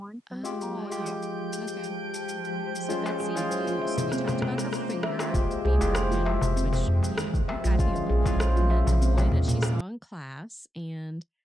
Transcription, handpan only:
2.89 3.05 F4 medium
3.20 3.29 G#4 medium
3.36 3.44 E4 medium
3.51 3.66 C5 medium
3.67 3.80 F4 medium
3.82 4.11 E5 medium
4.12 4.27 C4 medium
5.04 5.18 E5 medium
5.20 5.33 F4 medium
5.34 5.50 F4 medium
5.65 5.74 G#4 medium
5.81 5.89 E4 medium
5.95 6.11 C5 medium
6.11 6.24 F4 medium
6.25 6.55 E5 medium
6.56 6.72 C4 medium
7.48 7.63 E5 medium
7.64 7.78 F4 medium
7.79 7.94 F4 medium
8.09 8.19 G#4 medium
8.25 8.34 E4 medium
8.40 8.55 C5 medium
8.56 8.69 F4 medium
8.71 9.00 E5 medium
9.01 9.17 C4 medium

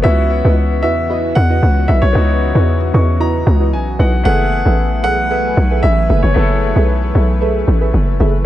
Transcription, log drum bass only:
0.05 0.42 C#2 loud
0.45 0.85 C#2 loud
0.84 1.33 E2 medium
1.36 1.61 E2 medium
1.63 1.87 C#2 medium
1.89 2.02 B1 loud
2.02 2.14 B1 medium
2.15 2.53 C#2 loud
2.55 2.92 E2 medium
2.94 3.44 E2 medium
3.47 3.75 C#2 loud
3.73 3.98 B1 medium
3.99 4.24 B1 loud
4.25 4.63 F#1 loud
4.66 5.06 A1 medium
5.05 5.54 B1 medium
5.57 5.82 B1 loud
5.83 6.08 A1 loud
6.10 6.23 F#1 medium
6.23 6.35 F#1 medium
6.36 6.74 F#1 loud
6.76 7.13 B1 medium
7.15 7.65 B1 medium
7.68 7.92 A1 medium
7.94 8.19 F#1 medium
8.20 8.45 F#1 loud

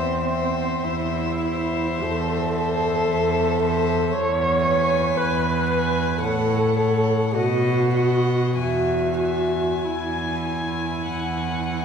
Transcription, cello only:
0.00 0.71 E2 soft
0.84 1.88 E2 soft
2.01 2.97 E2 soft
3.09 4.01 E2 medium
4.13 5.05 E2 medium
5.17 6.10 E2 soft
6.23 7.21 A2 medium
7.35 8.43 B2 medium
8.58 9.69 E2 soft
9.84 10.94 E2 soft
11.10 11.85 E2 soft

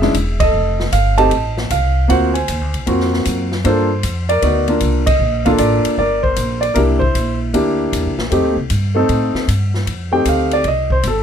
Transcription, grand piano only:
0.00 0.13 G#3 medium
0.00 0.13 C#4 medium
0.00 0.14 D4 soft
0.00 0.14 E4 medium
0.00 0.36 G#4 medium
0.00 0.41 E5 loud
0.40 1.15 A4 medium
0.40 0.88 D#5 loud
0.93 1.19 F5 medium
1.18 1.30 A3 medium
1.18 1.30 C4 medium
1.18 1.30 D#4 medium
1.18 1.30 G4 medium
1.18 1.92 D#5 medium
1.18 1.71 A5 loud
1.71 2.07 F5 medium
2.08 2.32 A#3 medium
2.08 2.32 C4 medium
2.08 2.32 F4 medium
2.08 2.32 F#4 medium
2.08 2.34 C5 medium
2.08 2.36 F#5 medium
2.34 3.09 C5 medium
2.34 3.08 G#5 medium
2.87 3.46 A#3 medium
2.87 3.46 C4 medium
2.87 3.46 F4 medium
2.87 3.47 F#4 medium
3.64 3.88 A#3 medium
3.64 3.88 D4 medium
3.64 3.88 F4 medium
3.64 3.88 A4 medium
3.64 4.32 C5 medium
4.29 4.43 A#4 medium
4.29 4.77 D5 medium
4.42 4.65 B3 medium
4.42 4.66 D#4 soft
4.42 4.66 F#4 soft
4.42 4.66 A#4 medium
4.68 5.02 A#3 soft
4.68 5.02 D4 soft
4.68 5.02 F4 soft
4.68 5.03 A#4 medium
5.06 5.43 D#5 loud
5.46 5.95 A#3 medium
5.46 5.95 D4 medium
5.46 5.95 F4 medium
5.46 5.96 A4 medium
5.46 5.51 F5 medium
5.59 5.95 D5 medium
5.99 6.73 A#4 medium
5.99 6.22 D5 medium
6.23 6.63 C5 medium
6.61 6.75 D5 medium
6.74 6.99 A#3 medium
6.74 6.99 D4 medium
6.74 7.50 E4 medium
6.74 7.00 G4 medium
6.74 6.80 A#4 medium
6.99 7.36 C5 medium
7.54 8.13 A#3 medium
7.54 8.13 D4 medium
7.54 8.13 E4 soft
7.54 8.14 G4 medium
8.31 8.54 A3 medium
8.31 8.54 C4 medium
8.31 8.55 D#4 medium
8.31 8.55 G4 medium
8.95 9.45 A3 medium
8.95 9.45 C4 medium
8.95 9.45 D#4 medium
8.95 9.45 A4 medium
10.12 10.61 A3 medium
10.12 10.62 C4 medium
10.12 10.62 D#4 medium
10.12 10.62 G4 medium
10.12 10.25 G5 medium
10.29 10.52 F5 medium
10.53 10.65 D5 medium
10.68 10.91 D#5 medium
10.92 11.04 C5 medium
11.07 11.23 A4 medium

